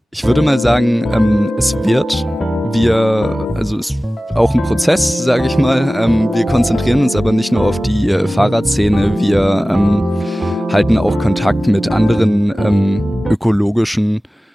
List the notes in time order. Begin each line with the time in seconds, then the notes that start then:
0.23 C2 A3 D4 E4 C5
0.64 C2
1.05 B1 A3 D4 E4 B4
1.12 C5
1.59 C2
1.73 A3 D4 E4 B4
1.87 A5
2.13 D#2 G5
2.28 E5
2.40 E2 G3 D4 E4 A#4
2.81 E2
3.22 D2 G3 D4 E4 A#4
3.49 A1
3.90 C#2
4.03 A2 C#5
4.17 E5
4.31 A1
4.44 C#2 A5
4.57 D2 F3 D4 E4 C5
4.99 D2
5.38 D2 F3 D4 E4 G4
5.66 D3
6.06 D2 F3 D4 E4 B4
6.21 E5
6.34 G5
6.48 F#1 F5
6.61 E5
6.74 G1 G3 A#3 F4 A4
7.16 G1
7.55 F1 G3 A#3 F4 A4
7.84 C2
8.11 G2
8.23 E3 C4 D4 A#4
8.38 C3
8.65 C2
8.78 E1
8.92 F1 F3 A3 E4 G4
9.33 F1
9.73 F1 F3 A3 E4 G4
10.01 F2
10.41 F2 F3 A3 E4 G4
10.82 C#2
11.08 D2 F3 C4 D4 A4
11.50 D2
11.90 A1 F3 C4 D4 C5
12.17 G2
12.57 A2 G3 B3 F4 A4
12.71 G2
12.99 D2
13.12 B1
13.25 C2 E3 C4 D4 B4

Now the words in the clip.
Ich würde mal sagen, ähm, es wird. Wir, also es auch ein Prozess, sage ich mal. Ähm, wir konzentrieren uns aber nicht nur auf die äh, Fahrradszene, wir ähm, halten auch Kontakt mit anderen ähm, ökologischen,